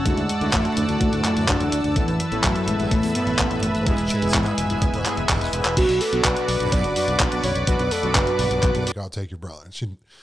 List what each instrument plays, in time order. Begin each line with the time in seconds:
Already playing: analog synth pad F#5 A5 E6
0.05 fingered electric bass D2, analog polysynth D3 A3 D4 E4 F#4, soft synth lead G#3, analog synth pad D5, kick, closed hi-hat
0.17 fingered electric bass D2, closed hi-hat
0.29 closed hi-hat
0.41 fingered electric bass D2, analog polysynth D3 A3 D4 E4 F#4, closed hi-hat
0.53 fingered electric bass A1, soft synth lead A3, kick, clap, closed hi-hat
0.65 closed hi-hat
0.77 fingered electric bass D2, closed hi-hat
0.89 fingered electric bass D2, analog polysynth D3 A3 D4 E4 F#4, closed hi-hat
1.01 fingered electric bass D2, soft synth lead A3, kick, closed hi-hat
1.13 fingered electric bass D2, closed hi-hat
1.24 analog polysynth D3 A3 D4 E4 F#4, clap, closed hi-hat
1.37 fingered electric bass D2, closed hi-hat
1.48 fingered electric bass D2, soft synth lead D4, kick, clap, closed hi-hat
1.60 fingered electric bass D2, analog polysynth D3 A3 D4 E4 F#4, closed hi-hat
1.72 fingered electric bass D2, closed hi-hat
1.84 fingered electric bass D2, closed hi-hat
1.96 fingered electric bass A1, analog polysynth A2 A3 B3 E4 A4, soft synth lead E3, analog synth pad B4 E5, kick, closed hi-hat
2.08 fingered electric bass A1, closed hi-hat
2.20 closed hi-hat
2.32 fingered electric bass A1, analog polysynth A2 A3 B3 E4 A4, closed hi-hat
2.44 fingered electric bass A1, soft synth lead F#3, kick, clap, closed hi-hat
2.56 closed hi-hat
2.68 fingered electric bass A1, soft synth lead G#3, closed hi-hat
2.79 fingered electric bass A1, analog polysynth A2 A3 B3 E4 A4, closed hi-hat
2.91 fingered electric bass A1, soft synth lead A3, kick, closed hi-hat
3.03 fingered electric bass E2, closed hi-hat
3.15 analog polysynth A2 A3 B3 E4 A4, soft synth lead B3, closed hi-hat
3.27 fingered electric bass A1, closed hi-hat
3.39 fingered electric bass A1, kick, clap, closed hi-hat
3.51 fingered electric bass A1, analog polysynth A2 A3 B3 E4 A4, closed hi-hat
3.63 fingered electric bass A1, soft synth lead A3, closed hi-hat
3.75 fingered electric bass A1, closed hi-hat
3.86 fingered electric bass E1, analog polysynth G#3 B3 E4 G#4, soft synth lead G#3, analog synth pad G#5, kick, closed hi-hat
3.98 fingered electric bass E1, closed hi-hat
4.10 closed hi-hat
4.22 fingered electric bass E1, analog polysynth G#3 B3 E4 G#4, closed hi-hat
4.34 fingered electric bass E2, kick, clap, closed hi-hat
4.46 closed hi-hat
4.58 fingered electric bass E1, closed hi-hat
4.70 fingered electric bass E1, analog polysynth G#3 B3 E4 G#4, closed hi-hat
4.82 fingered electric bass E1, kick, closed hi-hat
4.94 fingered electric bass E1, closed hi-hat
5.06 analog polysynth G#3 B3 E4 G#4, clap, closed hi-hat
5.17 fingered electric bass E1, closed hi-hat
5.29 fingered electric bass E1, kick, clap, closed hi-hat
5.41 fingered electric bass E1, analog polysynth G#3 B3 E4 B4, closed hi-hat
5.53 fingered electric bass E1, closed hi-hat
5.65 fingered electric bass E1, clap, closed hi-hat
5.77 fingered electric bass B1, analog polysynth B2 F#3 B3 D4 F#4, soft synth lead F#4, analog synth pad B4 D5 F#5 D6, kick, closed hi-hat, crash
5.89 fingered electric bass B1, closed hi-hat
6.01 soft synth lead A4, open hi-hat
6.13 fingered electric bass B1, analog polysynth B2 F#3 B3 D4 F#4, closed hi-hat
6.24 fingered electric bass B1, soft synth lead B4, kick, clap, closed hi-hat
6.36 closed hi-hat
6.48 fingered electric bass B1, open hi-hat
6.60 fingered electric bass B1, analog polysynth B2 F#3 B3 D4 F#4, closed hi-hat
6.72 fingered electric bass B1, soft synth lead D5, kick, closed hi-hat
6.84 fingered electric bass F#1, closed hi-hat
6.96 analog polysynth B2 F#3 B3 D4 F#4, open hi-hat
7.08 fingered electric bass B1, closed hi-hat
7.20 fingered electric bass B1, kick, clap, closed hi-hat
7.32 fingered electric bass B1, analog polysynth B2 F#3 B3 D4 F#4, closed hi-hat
7.44 fingered electric bass B1, soft synth lead C#5, open hi-hat
7.55 fingered electric bass B1, closed hi-hat
7.67 fingered electric bass B1, analog polysynth B2 F#3 B3 D4 F#4, soft synth lead B4, kick, closed hi-hat
7.79 fingered electric bass B1, closed hi-hat
7.91 soft synth lead A4, open hi-hat
8.03 fingered electric bass B1, analog polysynth B2 F#3 B3 D4 F#4, closed hi-hat
8.15 fingered electric bass F#1, soft synth lead B4, kick, clap, closed hi-hat
8.27 closed hi-hat
8.39 fingered electric bass B1, open hi-hat
8.51 fingered electric bass B1, analog polysynth B2 F#3 B3 D4 F#4, closed hi-hat
8.63 fingered electric bass B1, kick, clap, closed hi-hat
8.75 fingered electric bass B1, closed hi-hat
8.87 analog polysynth B2 F#3 B3 D4 F#4, open hi-hat